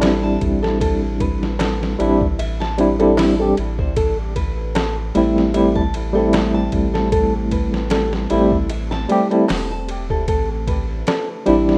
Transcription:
Already playing: A1 G3 C4 D4 E4 A4
0.01 snare, ride, darbuka tek
0.23 A5
0.41 A1, kick, ride
0.63 A4, snare
0.80 A4, kick, ride
1.20 B4, kick, ride
1.43 snare
1.59 A4, snare, ride, darbuka tek
1.83 snare
1.99 A1 G3 C4 D4 E4, ride
2.21 kick
2.39 A1 E5, ride
2.60 A5, snare
2.77 G3 C4 D4 E4, ride
2.99 G3 C4 D4 E4 A4, ride
3.17 E4, snare, open hi-hat, darbuka tek
3.39 G3 C4 D4 G4 A4
3.57 A1, ride
3.79 C5, kick
3.96 A3 C4 G4 A4, kick, ride
4.36 B4, kick, ride
4.75 A4, snare, ride, darbuka tek
5.15 A1 G3 A3 C4 E4, ride
5.38 snare
5.54 G3 A3 C4 E4 E5, ride
5.75 A5, kick
5.94 ride
6.13 G3 A3 C4 A4
6.19 E4
6.33 snare, ride, darbuka tek
6.54 A5
6.72 A1, kick, ride
6.94 A4, snare
7.12 A4, kick, ride
7.51 B4, kick, ride
7.74 snare
7.90 A4, snare, ride, darbuka tek
8.13 snare
8.30 A1 G3 A3 C4 E4, ride
8.52 kick
8.69 E5, ride
8.91 A5, snare
9.09 G3 A3 C4 G4, ride
9.31 G3 A3 C4 E4 A4, ride
9.48 E1, snare, open hi-hat, darbuka tek
9.71 A5
9.89 ride
10.10 A4, kick
10.28 A1 D4 E4 A4, kick, ride
10.67 B4, kick, ride
11.07 A4, snare, ride, darbuka tek
11.46 A1 G3 C4 D4 E4, ride
11.69 snare

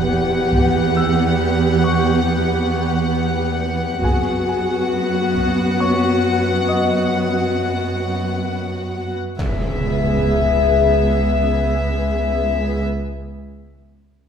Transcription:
Already playing: E2 B3 G4 F#5 F#6, impact
0.52 taiko
0.97 E6
1.84 C#6
4.03 F#1 F#2 B3 F#4 G#4 F#5 G#5, taiko
4.48 G#4 G#5
5.35 taiko
5.80 C#5 C#6
6.68 D#5 D#6
9.39 C#2 B3 G#4 E5, impact

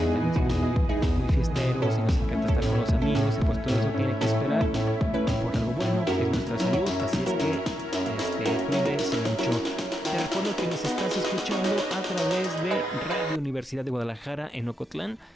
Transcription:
Already playing: E2 E3 B3 D#4 E4 G#4 D#5
0.09 G#3
0.23 E3 D#4
0.36 D#4 E4 F#4, kick
0.49 E2, snare
0.63 D#5
0.76 E3, kick
0.89 G#3 D#4 E4 G#4
1.02 E2 D#4, kick, snare
1.29 E3, kick
1.56 B2, snare
1.69 G#3
1.82 A2 A3 C#4 E4 A4
2.09 E3, kick, snare
2.22 A3
2.35 A3 C#4
2.48 C#4 E4 A4, kick
2.62 A2, snare
2.75 C#5
2.88 E3 A3, kick
3.01 A3 C#4 E4 A4
3.15 A2 C#4, snare
3.41 A3, kick
3.68 A2, snare
3.81 A3
3.94 G#2 C#4
4.21 A2 E3 C#4 E4 A4, snare
4.34 A3
4.48 A3 C#4
4.61 C#4 E4 A4, kick
4.74 A2, snare
4.87 C#5
5.01 E3 A3, kick
5.14 A3 C#4 E4 B4
5.27 A2 C#4, kick, snare
5.54 A3, kick, snare
5.80 A2, snare
5.94 A3
6.07 F#2 F#3 C#4 E4 F#4 A#4, snare
6.33 F#3, kick, snare, closed hi-hat, riser
6.47 A#3, closed hi-hat
6.60 F#3 E4, snare, closed hi-hat, tambourine
6.73 E4 F#4 C#5, kick, closed hi-hat
6.86 F#2, snare, closed hi-hat, tambourine
7.00 E5, closed hi-hat
7.13 F#3, kick, snare, closed hi-hat, tambourine
7.26 F#3 A#3 E4 F#4 A#4, closed hi-hat
7.39 F#2 E4, snare, closed hi-hat, tambourine
7.53 closed hi-hat
7.66 kick, snare, closed hi-hat, tambourine
7.79 closed hi-hat
7.92 F#2, snare, closed hi-hat, tambourine
8.06 A#3, closed hi-hat
8.19 F2 E4, snare, closed hi-hat, tambourine
8.32 closed hi-hat
8.46 F#2 F#3 E4 F#4 A#4, snare, closed hi-hat, tambourine
8.59 A#3, closed hi-hat
8.72 F#3 E4, snare, closed hi-hat, tambourine
8.85 E4 F#4 A#4, kick, closed hi-hat
8.99 F#2, snare, closed hi-hat, tambourine
9.12 E5, snare, closed hi-hat
9.25 F#3, kick, snare, closed hi-hat, tambourine
9.38 F#3 A#3 E4 F#4 A#4, snare, closed hi-hat
9.52 F#2 E4, kick, snare, closed hi-hat, tambourine
9.65 snare, closed hi-hat
9.78 F#3, kick, snare, closed hi-hat, tambourine
9.92 snare, closed hi-hat
10.05 D#3, snare, closed hi-hat, tambourine
10.18 A#3, snare, closed hi-hat
10.32 A#2 E4, snare, closed hi-hat, tambourine
10.45 snare, closed hi-hat
10.58 B2 G#3 B3 D#4 G#4 B4, kick, snare, closed hi-hat
10.71 B3, snare, closed hi-hat
10.84 B3 D#4, snare, closed hi-hat, tambourine
10.98 D#4 G#4 B4, kick, snare, closed hi-hat
11.11 B2, snare, closed hi-hat, tambourine
11.24 D#5, snare, closed hi-hat
11.38 G#3 B3, kick, snare, closed hi-hat, tambourine
11.51 B3 D#4 G#4 C#5, snare, closed hi-hat
11.64 B2 D#4, snare, closed hi-hat, tambourine
11.78 snare, closed hi-hat
11.91 B3, kick, snare, closed hi-hat, tambourine
12.04 snare, closed hi-hat
12.17 F#3, snare, closed hi-hat, tambourine
12.31 B3, snare, closed hi-hat
12.44 A#2 D#4, closed hi-hat, tambourine
12.57 closed hi-hat
12.70 G#3 C#4 D#4 G#4 B4
12.84 B3
12.97 D#4
13.10 D#4 G#4 B4

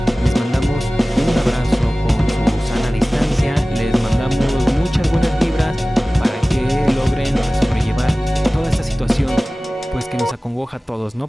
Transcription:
Already playing: D#1 F#4
0.07 F#4 A#4 C#5 F5, snare, closed hi-hat
0.17 A#1, snare
0.26 kick, closed hi-hat
0.35 snare, closed hi-hat
0.44 snare
0.54 kick, closed hi-hat
0.62 D#1 F#4 A#4 C#5 F5, kick, closed hi-hat
0.80 closed hi-hat
0.99 snare, open hi-hat
1.09 snare
1.17 D#1, snare, open hi-hat
1.27 snare, open hi-hat
1.36 F1, snare, open hi-hat
1.46 snare, open hi-hat
1.54 F#4 A#4 C#5 F5, closed hi-hat
1.64 G#1, closed hi-hat
1.72 snare, closed hi-hat
1.83 kick
2.09 F#4 A#4 C#5 F5, kick, closed hi-hat
2.19 kick
2.28 snare, closed hi-hat
2.47 snare, closed hi-hat
2.56 snare
2.65 D#1, open hi-hat
2.75 snare
2.83 F1, closed hi-hat
3.02 snare, open hi-hat
3.12 snare, open hi-hat
3.21 snare, open hi-hat
3.30 snare
3.38 F#4 A#4 C#5 F5, kick, closed hi-hat
3.57 D#1 F#4 A#4 C#5 F#5, kick, closed hi-hat
3.75 closed hi-hat
3.94 snare, open hi-hat
4.03 snare
4.12 D#1, kick, closed hi-hat
4.30 F1, closed hi-hat
4.40 snare
4.48 F#4 A#4 C#5 F#5, closed hi-hat
4.58 G#1, closed hi-hat
4.67 snare, closed hi-hat
4.77 kick
4.85 closed hi-hat
4.95 kick
5.04 F#4 A#4 C#5 F#5, kick, closed hi-hat
5.14 kick
5.23 snare, closed hi-hat
5.41 snare, closed hi-hat
5.51 snare
5.59 D#1, kick, closed hi-hat
5.77 D#1, closed hi-hat
5.96 F#4 A#4 C#5 F#5, snare, closed hi-hat
6.05 A#1, snare
6.15 kick, closed hi-hat
6.25 snare, closed hi-hat
6.33 snare
6.43 kick, closed hi-hat
6.50 D#1 F#4 A#4 C#5 F#5, kick, closed hi-hat
6.69 closed hi-hat
6.88 snare, open hi-hat
6.98 snare
7.06 D#1, kick, closed hi-hat
7.25 F1, closed hi-hat
7.35 snare
7.43 F#4 A#4 C#5 F#5, closed hi-hat
7.53 G#1, closed hi-hat
7.62 snare, closed hi-hat
7.72 kick
7.80 kick, closed hi-hat
7.98 F#4 A#4 C#5 F#5, closed hi-hat
8.09 kick, closed hi-hat
8.27 closed hi-hat
8.35 closed hi-hat
8.45 snare, closed hi-hat
8.54 D#1, kick
8.64 closed hi-hat
8.72 F1, kick, closed hi-hat
8.90 closed hi-hat
9.10 snare, closed hi-hat
9.19 kick
9.27 F#4 A#4 C#5 F#5, closed hi-hat
9.37 snare, closed hi-hat
9.45 D#3 F#4 A#4 C#5 F#5, closed hi-hat
9.64 closed hi-hat
9.83 closed hi-hat
10.01 closed hi-hat
10.19 A#4, closed hi-hat

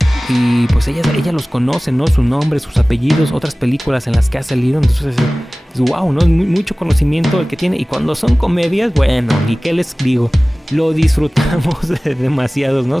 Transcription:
0.01 kick, closed hi-hat, crash
0.35 closed hi-hat
0.69 kick, closed hi-hat
1.04 snare, closed hi-hat
1.39 closed hi-hat
1.73 closed hi-hat
2.07 kick, closed hi-hat
2.41 closed hi-hat
2.76 kick, closed hi-hat
3.10 snare, closed hi-hat
3.45 closed hi-hat
3.80 closed hi-hat
4.14 kick, closed hi-hat
4.49 closed hi-hat
4.83 kick, closed hi-hat
5.18 snare, closed hi-hat
5.53 closed hi-hat
5.87 closed hi-hat
6.21 kick, closed hi-hat
6.56 closed hi-hat
6.90 kick, closed hi-hat
7.24 snare, closed hi-hat
7.59 closed hi-hat
7.93 closed hi-hat
8.28 kick, closed hi-hat
8.63 closed hi-hat
8.96 kick, closed hi-hat
9.30 snare, closed hi-hat
9.65 closed hi-hat
9.99 closed hi-hat
10.34 kick, closed hi-hat
10.68 closed hi-hat
11.02 kick, closed hi-hat
11.37 snare, closed hi-hat

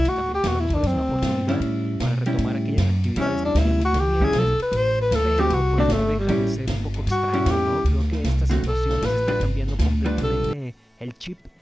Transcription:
Already playing: E4
0.04 D2, ride
0.09 F#4
0.34 G4
0.44 E2 F#4, snare, hi-hat pedal, ride
0.60 E4
0.70 kick, ride
0.74 D4
0.83 F#2, ride
0.87 C4
0.96 D2
1.09 C2
1.22 G2, snare, hi-hat pedal, ride
1.48 G3 C#4 E4, snare, ride
1.60 A2, ride
2.00 B2, snare, hi-hat pedal, ride
2.26 G3 C#4 E4, ride
2.38 A2, ride
2.77 F#2, snare, hi-hat pedal, ride
3.04 ride
3.16 E2 G3 C#4 E4, ride
3.20 C#4
3.45 D4
3.55 D2 E4, snare, hi-hat pedal, ride
3.81 F#4, ride
3.93 C#2, snare, ride
4.00 G4
4.20 G3 C#4 E4, kick
4.25 G#4
4.33 B1, snare, hi-hat pedal, ride
4.39 A4
4.59 B4, muted upright bass stroke, ride
4.72 A1, ride
4.77 C5
5.02 B4
5.11 D2, snare, hi-hat pedal, ride
5.15 A4
5.38 D3 A3 C4 F#4 G4, ride
5.50 C2 F#4, ride
5.78 D3 A3 C4 D4 F#4
5.89 G1 A3, snare, hi-hat pedal, ride
6.19 G3
6.28 A1 G3 C#4 E4, ride
6.67 G1, snare, hi-hat pedal, ride
6.94 ride
7.06 G2, ride
7.11 F#4
7.33 G3 C#4 E4, ride
7.45 E2, snare, hi-hat pedal, ride
7.51 G4
7.84 D2, ride
7.99 snare
8.12 snare
8.24 C2, snare, hi-hat pedal, ride
8.50 D3 A3 C4 F#4, snare, ride
8.63 B1, ride
8.68 A4
8.89 snare
9.01 A1 B4, snare, hi-hat pedal, ride
9.27 G3 D4 F4 B4, ride
9.40 G1, ride
9.67 snare
9.79 D2, snare, hi-hat pedal, ride
10.05 G3 D4 F4 B4, ride
10.18 B1, ride
10.24 A4
10.44 kick, ride

